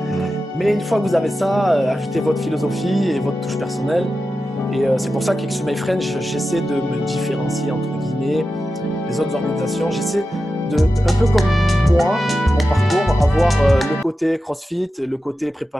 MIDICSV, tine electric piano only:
0, 0, Header, 1, 2, 480
1, 0, Start_track
1, 0, Tempo, 606061
1, 851, Time_signature, 4, 2, 24, 8
1, 11110, End_track
2, 0, Start_track
2, 0, Title_t, "Tine electric piano"
2, 0, Program_c, 0, 4
2, 0, Note_on_c, 0, 50, 81
2, 0, Note_on_c, 0, 54, 79
2, 0, Note_on_c, 0, 57, 79
2, 0, Note_on_c, 0, 61, 82
2, 0, Note_on_c, 0, 69, 94
2, 97, Note_off_c, 0, 50, 0
2, 100, Note_off_c, 0, 54, 0
2, 105, Note_off_c, 0, 57, 0
2, 107, Note_on_c, 0, 50, 62
2, 109, Note_off_c, 0, 61, 0
2, 113, Note_off_c, 0, 69, 0
2, 116, Note_on_c, 0, 54, 56
2, 126, Note_on_c, 0, 57, 54
2, 131, Note_on_c, 0, 61, 55
2, 138, Note_on_c, 0, 69, 73
2, 302, Note_off_c, 0, 50, 0
2, 307, Note_off_c, 0, 54, 0
2, 311, Note_off_c, 0, 57, 0
2, 314, Note_off_c, 0, 61, 0
2, 318, Note_off_c, 0, 69, 0
2, 480, Note_on_c, 0, 50, 76
2, 492, Note_on_c, 0, 54, 71
2, 497, Note_on_c, 0, 57, 64
2, 507, Note_on_c, 0, 61, 68
2, 515, Note_on_c, 0, 71, 85
2, 812, Note_off_c, 0, 50, 0
2, 818, Note_off_c, 0, 54, 0
2, 821, Note_off_c, 0, 57, 0
2, 826, Note_off_c, 0, 61, 0
2, 829, Note_off_c, 0, 71, 0
2, 829, Note_on_c, 0, 49, 66
2, 836, Note_on_c, 0, 55, 58
2, 846, Note_on_c, 0, 57, 59
2, 852, Note_on_c, 0, 59, 59
2, 860, Note_on_c, 0, 66, 72
2, 1185, Note_off_c, 0, 49, 0
2, 1189, Note_off_c, 0, 55, 0
2, 1193, Note_off_c, 0, 57, 0
2, 1196, Note_off_c, 0, 59, 0
2, 1200, Note_off_c, 0, 66, 0
2, 1208, Note_on_c, 0, 49, 65
2, 1216, Note_on_c, 0, 55, 68
2, 1225, Note_on_c, 0, 57, 60
2, 1233, Note_on_c, 0, 59, 63
2, 1242, Note_on_c, 0, 67, 82
2, 1666, Note_off_c, 0, 49, 0
2, 1669, Note_off_c, 0, 55, 0
2, 1674, Note_off_c, 0, 57, 0
2, 1678, Note_off_c, 0, 59, 0
2, 1682, Note_off_c, 0, 67, 0
2, 1697, Note_on_c, 0, 49, 85
2, 1702, Note_on_c, 0, 55, 79
2, 1715, Note_on_c, 0, 57, 78
2, 1720, Note_on_c, 0, 59, 77
2, 1728, Note_on_c, 0, 67, 95
2, 2021, Note_off_c, 0, 49, 0
2, 2023, Note_off_c, 0, 55, 0
2, 2030, Note_off_c, 0, 57, 0
2, 2030, Note_on_c, 0, 49, 74
2, 2032, Note_off_c, 0, 59, 0
2, 2036, Note_off_c, 0, 67, 0
2, 2037, Note_on_c, 0, 55, 70
2, 2047, Note_on_c, 0, 57, 68
2, 2052, Note_on_c, 0, 59, 67
2, 2061, Note_on_c, 0, 64, 79
2, 2385, Note_off_c, 0, 49, 0
2, 2389, Note_off_c, 0, 55, 0
2, 2394, Note_off_c, 0, 57, 0
2, 2396, Note_off_c, 0, 59, 0
2, 2401, Note_off_c, 0, 64, 0
2, 2408, Note_on_c, 0, 49, 66
2, 2418, Note_on_c, 0, 55, 64
2, 2425, Note_on_c, 0, 57, 61
2, 2431, Note_on_c, 0, 59, 66
2, 2441, Note_on_c, 0, 66, 74
2, 2736, Note_off_c, 0, 49, 0
2, 2741, Note_off_c, 0, 55, 0
2, 2745, Note_off_c, 0, 57, 0
2, 2747, Note_off_c, 0, 59, 0
2, 2753, Note_off_c, 0, 66, 0
2, 2757, Note_on_c, 0, 49, 62
2, 2766, Note_on_c, 0, 55, 58
2, 2773, Note_on_c, 0, 57, 58
2, 2777, Note_on_c, 0, 59, 58
2, 2787, Note_on_c, 0, 66, 76
2, 3109, Note_off_c, 0, 49, 0
2, 3113, Note_off_c, 0, 55, 0
2, 3117, Note_off_c, 0, 57, 0
2, 3119, Note_off_c, 0, 59, 0
2, 3124, Note_off_c, 0, 66, 0
2, 3134, Note_on_c, 0, 49, 71
2, 3143, Note_on_c, 0, 55, 69
2, 3151, Note_on_c, 0, 57, 64
2, 3160, Note_on_c, 0, 59, 67
2, 3163, Note_on_c, 0, 67, 74
2, 3588, Note_off_c, 0, 49, 0
2, 3593, Note_off_c, 0, 55, 0
2, 3597, Note_off_c, 0, 57, 0
2, 3601, Note_off_c, 0, 59, 0
2, 3603, Note_off_c, 0, 67, 0
2, 3613, Note_on_c, 0, 49, 89
2, 3618, Note_on_c, 0, 55, 79
2, 3626, Note_on_c, 0, 57, 80
2, 3632, Note_on_c, 0, 59, 84
2, 3640, Note_on_c, 0, 67, 101
2, 3938, Note_off_c, 0, 49, 0
2, 3941, Note_off_c, 0, 55, 0
2, 3945, Note_off_c, 0, 57, 0
2, 3948, Note_off_c, 0, 59, 0
2, 3952, Note_off_c, 0, 67, 0
2, 3953, Note_on_c, 0, 49, 75
2, 3963, Note_on_c, 0, 55, 69
2, 3969, Note_on_c, 0, 57, 69
2, 3979, Note_on_c, 0, 59, 67
2, 3984, Note_on_c, 0, 64, 80
2, 4307, Note_off_c, 0, 49, 0
2, 4312, Note_off_c, 0, 55, 0
2, 4315, Note_off_c, 0, 57, 0
2, 4320, Note_off_c, 0, 59, 0
2, 4322, Note_off_c, 0, 64, 0
2, 4341, Note_on_c, 0, 49, 70
2, 4348, Note_on_c, 0, 55, 63
2, 4354, Note_on_c, 0, 57, 64
2, 4361, Note_on_c, 0, 59, 65
2, 4370, Note_on_c, 0, 66, 74
2, 4662, Note_off_c, 0, 49, 0
2, 4666, Note_off_c, 0, 55, 0
2, 4669, Note_off_c, 0, 57, 0
2, 4672, Note_on_c, 0, 50, 65
2, 4673, Note_off_c, 0, 59, 0
2, 4677, Note_off_c, 0, 66, 0
2, 4677, Note_on_c, 0, 54, 60
2, 4684, Note_on_c, 0, 57, 62
2, 4695, Note_on_c, 0, 61, 62
2, 4699, Note_on_c, 0, 66, 77
2, 5027, Note_off_c, 0, 50, 0
2, 5029, Note_off_c, 0, 54, 0
2, 5032, Note_off_c, 0, 57, 0
2, 5038, Note_off_c, 0, 61, 0
2, 5040, Note_off_c, 0, 66, 0
2, 5049, Note_on_c, 0, 50, 70
2, 5052, Note_on_c, 0, 54, 64
2, 5062, Note_on_c, 0, 57, 67
2, 5070, Note_on_c, 0, 61, 68
2, 5079, Note_on_c, 0, 69, 79
2, 5506, Note_off_c, 0, 50, 0
2, 5507, Note_off_c, 0, 54, 0
2, 5512, Note_off_c, 0, 57, 0
2, 5516, Note_off_c, 0, 61, 0
2, 5521, Note_off_c, 0, 69, 0
2, 5525, Note_on_c, 0, 50, 88
2, 5530, Note_on_c, 0, 54, 86
2, 5538, Note_on_c, 0, 57, 80
2, 5544, Note_on_c, 0, 61, 83
2, 5557, Note_on_c, 0, 69, 99
2, 5854, Note_off_c, 0, 50, 0
2, 5857, Note_off_c, 0, 54, 0
2, 5861, Note_off_c, 0, 57, 0
2, 5864, Note_off_c, 0, 61, 0
2, 5870, Note_off_c, 0, 69, 0
2, 5872, Note_on_c, 0, 50, 71
2, 5881, Note_on_c, 0, 54, 72
2, 5889, Note_on_c, 0, 57, 65
2, 5898, Note_on_c, 0, 61, 73
2, 5907, Note_on_c, 0, 64, 88
2, 6227, Note_off_c, 0, 50, 0
2, 6231, Note_off_c, 0, 54, 0
2, 6235, Note_off_c, 0, 57, 0
2, 6239, Note_off_c, 0, 61, 0
2, 6244, Note_off_c, 0, 64, 0
2, 6251, Note_on_c, 0, 50, 72
2, 6256, Note_on_c, 0, 54, 67
2, 6263, Note_on_c, 0, 57, 67
2, 6275, Note_on_c, 0, 61, 62
2, 6283, Note_on_c, 0, 66, 82
2, 6578, Note_off_c, 0, 50, 0
2, 6580, Note_off_c, 0, 54, 0
2, 6584, Note_off_c, 0, 57, 0
2, 6590, Note_off_c, 0, 61, 0
2, 6590, Note_on_c, 0, 52, 71
2, 6593, Note_off_c, 0, 66, 0
2, 6603, Note_on_c, 0, 55, 60
2, 6612, Note_on_c, 0, 57, 61
2, 6616, Note_on_c, 0, 61, 58
2, 6622, Note_on_c, 0, 67, 76
2, 6945, Note_off_c, 0, 52, 0
2, 6952, Note_off_c, 0, 55, 0
2, 6956, Note_off_c, 0, 57, 0
2, 6958, Note_off_c, 0, 61, 0
2, 6961, Note_off_c, 0, 67, 0
2, 6979, Note_on_c, 0, 52, 70
2, 6986, Note_on_c, 0, 55, 66
2, 6992, Note_on_c, 0, 57, 68
2, 6997, Note_on_c, 0, 61, 69
2, 7005, Note_on_c, 0, 69, 79
2, 7431, Note_off_c, 0, 52, 0
2, 7435, Note_off_c, 0, 55, 0
2, 7437, Note_off_c, 0, 57, 0
2, 7440, Note_off_c, 0, 61, 0
2, 7444, Note_off_c, 0, 69, 0
2, 7451, Note_on_c, 0, 52, 90
2, 7457, Note_on_c, 0, 55, 80
2, 7463, Note_on_c, 0, 57, 83
2, 7472, Note_on_c, 0, 61, 85
2, 7477, Note_on_c, 0, 69, 106
2, 7777, Note_off_c, 0, 52, 0
2, 7781, Note_off_c, 0, 55, 0
2, 7784, Note_off_c, 0, 57, 0
2, 7788, Note_off_c, 0, 61, 0
2, 7791, Note_off_c, 0, 69, 0
2, 7796, Note_on_c, 0, 52, 69
2, 7802, Note_on_c, 0, 55, 61
2, 7812, Note_on_c, 0, 57, 64
2, 7821, Note_on_c, 0, 61, 63
2, 7826, Note_on_c, 0, 69, 71
2, 7986, Note_off_c, 0, 52, 0
2, 7990, Note_off_c, 0, 55, 0
2, 7995, Note_off_c, 0, 57, 0
2, 7999, Note_off_c, 0, 61, 0
2, 8002, Note_off_c, 0, 69, 0
2, 8171, Note_on_c, 0, 52, 81
2, 8179, Note_on_c, 0, 55, 69
2, 8187, Note_on_c, 0, 57, 73
2, 8192, Note_on_c, 0, 61, 75
2, 8205, Note_on_c, 0, 71, 92
2, 8497, Note_off_c, 0, 52, 0
2, 8502, Note_off_c, 0, 55, 0
2, 8505, Note_off_c, 0, 57, 0
2, 8508, Note_off_c, 0, 61, 0
2, 8512, Note_on_c, 0, 49, 73
2, 8515, Note_off_c, 0, 71, 0
2, 8520, Note_on_c, 0, 55, 67
2, 8529, Note_on_c, 0, 57, 63
2, 8539, Note_on_c, 0, 59, 69
2, 8545, Note_on_c, 0, 66, 83
2, 8867, Note_off_c, 0, 49, 0
2, 8870, Note_off_c, 0, 55, 0
2, 8875, Note_off_c, 0, 57, 0
2, 8880, Note_off_c, 0, 59, 0
2, 8883, Note_off_c, 0, 66, 0
2, 8890, Note_on_c, 0, 49, 78
2, 8895, Note_on_c, 0, 55, 74
2, 8903, Note_on_c, 0, 57, 72
2, 8914, Note_on_c, 0, 59, 70
2, 8921, Note_on_c, 0, 67, 94
2, 9346, Note_off_c, 0, 49, 0
2, 9349, Note_off_c, 0, 55, 0
2, 9353, Note_off_c, 0, 57, 0
2, 9359, Note_off_c, 0, 59, 0
2, 9362, Note_off_c, 0, 67, 0
2, 9375, Note_on_c, 0, 49, 97
2, 9384, Note_on_c, 0, 55, 91
2, 9392, Note_on_c, 0, 57, 88
2, 9398, Note_on_c, 0, 59, 84
2, 9407, Note_on_c, 0, 67, 111
2, 9699, Note_off_c, 0, 49, 0
2, 9704, Note_off_c, 0, 55, 0
2, 9708, Note_off_c, 0, 57, 0
2, 9711, Note_off_c, 0, 59, 0
2, 9715, Note_off_c, 0, 67, 0
2, 9717, Note_on_c, 0, 49, 86
2, 9728, Note_on_c, 0, 55, 82
2, 9737, Note_on_c, 0, 57, 76
2, 9741, Note_on_c, 0, 59, 77
2, 9749, Note_on_c, 0, 64, 91
2, 10069, Note_off_c, 0, 49, 0
2, 10074, Note_off_c, 0, 55, 0
2, 10079, Note_off_c, 0, 57, 0
2, 10081, Note_off_c, 0, 59, 0
2, 10085, Note_off_c, 0, 64, 0
2, 10097, Note_on_c, 0, 49, 75
2, 10108, Note_on_c, 0, 55, 75
2, 10116, Note_on_c, 0, 57, 73
2, 10120, Note_on_c, 0, 59, 71
2, 10133, Note_on_c, 0, 66, 91
2, 10420, Note_off_c, 0, 49, 0
2, 10426, Note_off_c, 0, 55, 0
2, 10430, Note_off_c, 0, 57, 0
2, 10432, Note_off_c, 0, 59, 0
2, 10439, Note_off_c, 0, 66, 0
2, 10443, Note_on_c, 0, 49, 75
2, 10449, Note_on_c, 0, 55, 65
2, 10457, Note_on_c, 0, 57, 72
2, 10465, Note_on_c, 0, 59, 70
2, 10475, Note_on_c, 0, 78, 83
2, 10792, Note_off_c, 0, 49, 0
2, 10795, Note_off_c, 0, 55, 0
2, 10799, Note_off_c, 0, 57, 0
2, 10803, Note_off_c, 0, 59, 0
2, 10808, Note_off_c, 0, 78, 0
2, 10818, Note_on_c, 0, 49, 80
2, 10826, Note_on_c, 0, 55, 69
2, 10836, Note_on_c, 0, 57, 76
2, 10844, Note_on_c, 0, 59, 75
2, 10850, Note_on_c, 0, 67, 85
2, 11110, Note_off_c, 0, 49, 0
2, 11110, Note_off_c, 0, 55, 0
2, 11110, Note_off_c, 0, 57, 0
2, 11110, Note_off_c, 0, 59, 0
2, 11110, Note_off_c, 0, 67, 0
2, 11110, End_track
0, 0, End_of_file